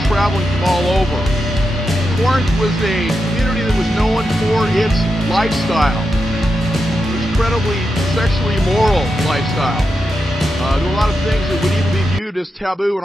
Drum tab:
CC |x-x-x-x-x-x-x-x-|x-x-x-x-x-x-x-x-|x-x-x-x-x-x-x-x-|x-x-x-x-x-x-x-x-|
SD |----oo------o---|----oo-----oo---|----o------oo---|----oo-----oo---|
BD |o-----o-o-o-----|o-----o-o-o-----|o-----o-o-o-----|o-----o-o-o-----|

CC |x-x-x-x-x-x-x-x-|
SD |----oo-----oo---|
BD |o-----o-o-o-----|